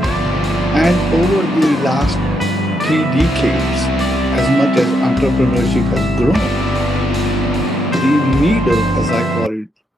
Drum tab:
HH |oooooooo|oooooooo|oooooooo|
SD |----o---|----o---|----o---|
BD |o----o--|o----o--|o----o--|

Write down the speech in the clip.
Mm-hmm. and over the last three decades as much as entrepreneurship has grown the needle as i call it